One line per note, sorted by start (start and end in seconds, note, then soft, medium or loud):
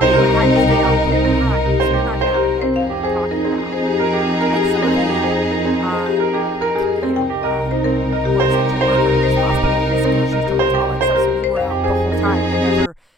0.00 2.61 C2 medium
0.00 2.58 D#4 medium
0.00 2.58 A#4 medium
0.00 0.18 C5 medium
0.00 0.18 C5 loud
0.14 0.32 G4 medium
0.14 0.32 A#4 medium
0.42 0.60 C4 medium
0.42 0.60 C5 medium
0.56 0.74 G5 medium
0.70 0.87 G4 medium
0.83 1.01 A#4 medium
0.83 1.01 D#5 medium
1.11 1.29 D#4 medium
1.11 1.29 C5 medium
1.25 1.43 C4 medium
1.25 1.42 A#4 medium
1.52 1.70 A#4 medium
1.52 1.70 D#5 medium
1.66 1.84 G4 medium
1.80 1.97 C5 medium
1.94 2.11 G4 medium
1.94 2.11 A#4 medium
2.21 2.39 C5 medium
2.35 2.52 G4 medium
2.35 2.52 A#4 medium
2.62 2.80 C4 medium
2.62 2.80 C5 medium
2.76 7.01 F2 medium
2.76 6.99 D#4 medium
2.76 6.99 G#4 medium
2.76 2.94 F5 medium
2.90 3.07 G4 medium
3.03 3.21 G#4 medium
3.03 3.22 C5 medium
3.31 3.49 D#4 medium
3.31 3.49 A#4 medium
3.45 3.62 C4 medium
3.45 3.62 G#4 medium
3.72 3.90 G#4 medium
3.72 3.90 C5 medium
3.86 4.04 G4 medium
4.00 4.17 A#4 medium
4.13 4.31 G4 medium
4.13 4.31 G#4 medium
4.41 4.59 A#4 medium
4.55 4.72 G4 medium
4.55 4.72 G#4 medium
4.82 5.00 C4 medium
4.82 5.00 A#4 medium
4.96 5.14 F5 medium
5.09 5.27 G4 medium
5.23 5.41 G#4 medium
5.23 5.41 C5 medium
5.51 5.69 D#4 medium
5.51 5.69 A#4 medium
5.64 5.83 C4 medium
5.64 5.82 G#4 medium
5.92 6.10 G#4 medium
5.92 6.10 C5 medium
6.06 6.24 G4 medium
6.20 6.38 A#4 medium
6.33 6.51 G4 medium
6.33 6.52 G#4 medium
6.61 6.79 A#4 medium
6.75 6.93 G4 medium
6.75 6.93 G#4 medium
7.02 7.20 C4 medium
7.02 7.20 A#4 medium
7.16 11.42 C2 medium
7.16 11.38 D#4 medium
7.16 11.38 A#4 medium
7.16 7.34 G5 medium
7.30 7.48 G4 medium
7.43 7.62 A#4 medium
7.43 7.61 D#5 medium
7.71 7.89 D#4 medium
7.71 7.89 C5 medium
7.84 8.03 C4 medium
7.84 8.03 A#4 medium
8.12 8.30 A#4 medium
8.12 8.30 D#5 medium
8.25 8.44 G4 medium
8.40 8.58 C5 medium
8.53 8.71 G4 medium
8.53 8.71 A#4 medium
8.81 8.99 C5 medium
8.95 9.13 G4 medium
8.95 9.13 A#4 medium
9.23 9.41 C5 medium
9.36 9.54 G5 medium
9.50 9.68 G4 medium
9.63 9.81 A#4 medium
9.63 9.82 D#5 medium
9.91 10.09 D#4 medium
9.91 10.09 C5 medium
10.04 10.23 C4 medium
10.04 10.23 A#4 medium
10.32 10.50 A#4 medium
10.32 10.51 D#5 medium
10.47 10.64 G4 medium
10.59 10.78 C5 medium
10.73 10.92 G4 medium
10.73 10.92 A#4 medium
11.01 11.19 C5 medium
11.01 11.20 C5 medium
11.15 11.33 G4 medium
11.15 11.33 A#4 medium
11.44 11.61 C5 medium
11.56 12.86 F2 medium
11.56 12.86 D#4 medium
11.56 12.86 G#4 medium
11.56 11.74 F5 medium
11.70 11.88 G4 medium
11.84 12.02 G#4 medium
11.84 12.02 C5 medium
12.11 12.29 D#4 medium
12.11 12.30 A#4 medium
12.25 12.43 C4 medium
12.25 12.43 G#4 medium
12.52 12.71 G#4 medium
12.52 12.71 C5 medium
12.66 12.84 G4 medium